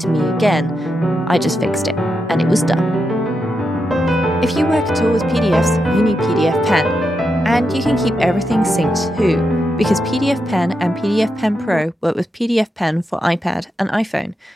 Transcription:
<<
  \new Staff \with { instrumentName = "Grand piano" } { \time 3/4 \key c \major \tempo 4 = 92 << { r2. | r2. | r2. | r2. |
\key a \minor e''8 f''8 g''8 gis''4. | a''2~ a''8 r8 | } \\ { r2. | r2. | c''16 b'16 a'8 g'16 a'16 b'8 c''16 d''16 c''8 | b'8 a'16 g'16 a'16 b'16 c''16 d''16 e''4 |
a'4 bes'4 gis'4 | c''2~ c''8 r8 | } >> }
  \new Staff \with { instrumentName = "Grand piano" } { \clef bass \time 3/4 \key c \major << { g16 fis16 e8 d16 e16 fis8 g16 a16 g8 | fis8 e16 d16 e16 fis16 g16 a16 b4 | c'4 e'8 d'8 c'8 a8 | b8 c'8 d'4 c'16 b16 a16 g16 |
\key a \minor b16 a16 g8 f16 g16 a8 b16 c'16 b8 | a8 c'16 b16 c'16 d'16 e'16 d'16 c'8 b16 a16 | } \\ { b,4 r8 c8 b,8 g,8 | a,8 b,8 c4 b,16 a,16 g,16 fis,16 | e,8 f,8 g,8 f,8 e,8 e,8 | d,8 a,8 g,8 f,8 e,8 g,8 |
c,4 d,8 f,8 e,4 | a,2~ a,8 r8 | } >> }
>>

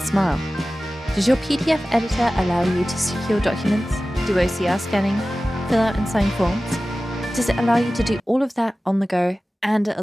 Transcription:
<<
  \new Staff \with { instrumentName = "Clean electric guitar" } { \time 4/4 \key f \mixolydian \tempo 4 = 117 bes'4 c''8 bes'8 g'4. r8 | r4 a'4 c''8 ees''8 d''8 ees''8 | f''4. d''8 c''4 a'8. r16 | r4 bes'4 d''8 ees''8 d''8 ees''8 | }
  \new Staff \with { instrumentName = "Accordion" } { \time 4/4 \key f \mixolydian r1 | <a c' f' a'>1~ | <a c' f' a'>1 | <bes d' f' bes'>1 | }
  \new Staff \with { instrumentName = "Overdriven electric guitar" } { \time 4/4 \key f \mixolydian ees8 g'8 bes8 ees'8 bes8 ees8 bes8 g'8 | <f, c f a c' f'>1 | <f, c f a c' f'>1 | <bes, d bes d' f'>1 | }
  \new Staff \with { instrumentName = "Twelve-string acoustic guitar" } { \time 4/4 \key f \mixolydian <ees bes ees' g'>4 <ees bes ees' g'>8 <bes ees' g'>8 <ees bes ees' g'>4 <ees bes ees' g'>8 <bes ees' g'>8 | <f, c f a c' f'>8 <f a c' f'>8 <f a c' f'>8 <f a c' f'>8 <f, c f a c' f'>4 <f a c' f'>8 <f a c' f'>8 | <f, c f a c' f'>8 <f a c' f'>8 <f a c' f'>4 <f, c f a c' f'>4 <f a c' f'>4 | <bes, f bes d' f'>8 <bes d' f'>8 <f bes d' f'>8 <bes d' f'>8 <bes, f bes d' f'>4 <f bes d' f'>4 | }
  \new Staff \with { instrumentName = "Fingered electric bass" } { \clef bass \time 4/4 \key f \mixolydian ees,8 ees,4. bes,,2 | f,,8 f,,2 f,4 d,8 | c,8 f,2 f,,4 a,,8 | bes,,8 bes,,2 bes,4 g,,8 | }
  \new DrumStaff \with { instrumentName = "Drums" } \drummode { \time 4/4 hho8 <hho bd>8 <hho sn>8 hho8 <hho bd>8 <hho bd>8 <hho sn>8 hho8 | <cymc bd>8 bd8 <hho sn>4 hho8 bd8 <hho sn>8 bd8 | <hho bd>8 bd8 <hho sn>4 hho8 bd8 <hho sn>8 bd8 | <hho bd>8 bd8 <hho sn>4 hho8 bd8 <hho sn>8 bd8 | }
>>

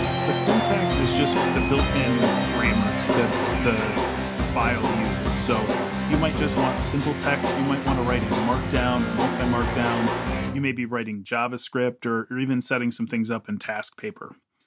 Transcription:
<<
  \new Staff \with { instrumentName = "Lead electric guitar" } { \time 4/4 \key f \minor \tempo 4 = 138 g''8 g''8 f''4 ees''8 f''8 aes''4 | ees''2. r4 | r1 | r1 |
r1 | r1 | r1 | }
  \new Staff \with { instrumentName = "Distorted electric guitar" } { \clef bass \time 4/4 \key f \minor <f, c f>8 <f, c f>8 <f, c f>8 <f, c f>8 <f, c f>8 <f, c f>8 <f, c f>8 <f, c f>8 | <c g c'>8 <c g c'>8 <c g c'>8 <c g c'>8 <c g c'>8 <c g c'>8 <c g c'>8 <c g c'>8 | <c g c'>8 <c g c'>8 <c g c'>8 <c g c'>8 <c g c'>8 <c g c'>8 <c g c'>8 <c g c'>8 | <c g c'>8 <c g c'>8 <c g c'>8 <c g c'>8 <c g c'>8 <c g c'>8 <c g c'>8 <f, c f>8 |
<f, c f>8 <f, c f>8 <f, c f>8 <f, c f>8 <f, c f>8 <f, c f>8 <f, c f>8 <f, c f>8 | <bes, f bes>8 <bes, f bes>8 <bes, f bes>8 <bes, f bes>8 <bes, f bes>8 <bes, f bes>8 <bes, f bes>8 <c g c'>8 | r1 | }
  \new Staff \with { instrumentName = "Distorted electric guitar" } { \clef bass \time 4/4 \key f \minor <f, c f>8 <f, c f>8 <f, c f>8 <f, c f>8 <f, c f>8 <f, c f>8 <f, c f>8 <f, c f>8 | <c g c'>8 <c g c'>8 <c g c'>8 <c g c'>8 <c g c'>8 <c g c'>8 <c g c'>8 <c g c'>8 | <c g c'>8 <c g c'>8 <c g c'>8 <c g c'>8 <c g c'>8 <c g c'>8 <c g c'>8 <c g c'>8 | <c g c'>8 <c g c'>8 <c g c'>8 <c g c'>8 <c g c'>8 <c g c'>8 <c g c'>8 <f, c f>8 |
<f, c f>8 <f, c f>8 <f, c f>8 <f, c f>8 <f, c f>8 <f, c f>8 <f, c f>8 <f, c f>8 | <bes, f bes>8 <bes, f bes>8 <bes, f bes>8 <bes, f bes>8 <bes, f bes>8 <bes, f bes>8 <bes, f bes>8 <c g c'>8 | r1 | }
  \new Staff \with { instrumentName = "Overdriven electric guitar" } { \clef bass \time 4/4 \key f \minor <f, c f>4 <f, c f>2~ <f, c f>8 r8 | <c g c'>4. <c g c'>2~ <c g c'>8 | r1 | r1 |
r1 | r1 | r1 | }
  \new Staff \with { instrumentName = "Picked electric bass" } { \clef bass \time 4/4 \key f \minor f,,4 f,,8 f,,8 f,,8 f,,8 f,,8 b,,8 | c,8 bes,8 g,8 c,8 c,4 bes,,8 g,,8 | c,8 c,8 c,4 c,8 g,,8 c,8 c,8 | c,8 c,8 g,8 c,8 c,8 c,8 c,8 f,,8 |
f,,8 f,,8 f,,4 f,,8 c,8 f,,8 aes,,8 | bes,,8 bes,,8 f,8 bes,,8 bes,,8 bes,,8 bes,,8 c,8 | r1 | }
  \new DrumStaff \with { instrumentName = "Drums" } \drummode { \time 4/4 r4 <hho sn>4 <hho bd>4 <hho sn>8 bd8 | <hho bd>4 <hho sn>4 <hho bd>4 <hho sn>8 sn16 sn16 | <cymc bd>8 <hh sn>8 <hh sn>8 hh8 <hh bd>8 <hh bd>8 <hh sn>8 <hh bd>8 | <hh bd>8 <hh sn>8 <hh sn>8 hh8 <hh bd>8 <hh bd>8 <hh sn>8 <hh bd>8 |
hh8 <hh sn>8 <hh sn>8 hh8 <hh bd>8 <hh bd>8 <hh sn>8 <hh bd>8 | <hh bd>8 hh8 <hh sn>8 <hh bd>8 <bd sn>8 sn16 sn16 sn8 <cymc bd>8 | r4 r4 r4 r4 | }
>>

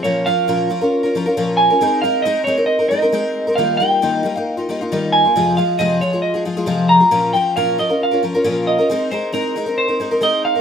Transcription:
<<
  \new Staff \with { instrumentName = "Clean electric guitar" } { \time 4/4 \key bes \dorian \tempo 4 = 136 des''8 f''2. aes''8~ | aes''8 f''8 ees''8 des''8 ees''8 ees''4. | f''8 g''2. aes''8~ | aes''8 f''8 ees''8 des''8 ees''8 r4 bes''8~ |
bes''8 g''8 f''8 ees''8 f''8 r4 ees''8~ | ees''8 c''8 bes'4 c''4 ees''8 f''8 | }
  \new Staff \with { instrumentName = "Twelve-string acoustic guitar" } { \time 4/4 \key bes \dorian <bes, f des' f' bes'>8 <f des' f' bes'>8 <bes, f des' f' bes'>8 <f des' f' bes'>16 <des' f' bes'>8 <des' f' bes'>16 <f des' f' bes'>16 <des' f' bes'>16 <bes, f des' f' bes'>8. <des' f' bes'>16 | <aes c' ees' bes'>8 <aes c' ees' bes'>8 <aes c' ees' bes'>8 <aes c' ees' bes'>16 <c' ees' bes'>8 <c' ees' bes'>16 <aes c' ees' bes'>16 <c' ees' bes'>16 <aes c' ees' bes'>8. <c' ees' bes'>16 | <ees g bes ees' f'>8 <g bes ees' f'>8 <ees g bes ees' f'>8 <g bes ees' f'>16 <bes ees' f'>8 <bes ees' f'>16 <g bes ees' f'>16 <bes ees' f'>16 <ees g bes ees' f'>8. <bes ees' f'>16 | <f, c f aes f' aes'>8 <f aes f' aes'>8 <f, c f aes f' aes'>8 <f aes f' aes'>16 <f aes f' aes'>8 <f aes f' aes'>16 <f aes f' aes'>16 <f aes f' aes'>16 <f, c f aes f' aes'>8. <f aes f' aes'>16 |
<bes, f des' f' bes'>8 <f des' f' bes'>8 <bes, f des' f' bes'>8 <f des' f' bes'>16 <des' f' bes'>8 <des' f' bes'>16 <f des' f' bes'>16 <des' f' bes'>16 <bes, f des' f' bes'>8. <des' f' bes'>16 | <aes c' ees' bes'>8 <aes c' ees' bes'>8 <aes c' ees' bes'>8 <aes c' ees' bes'>16 <c' ees' bes'>8 <c' ees' bes'>16 <aes c' ees' bes'>16 <c' ees' bes'>16 <aes c' ees' bes'>8. <ees' bes'>16 | }
>>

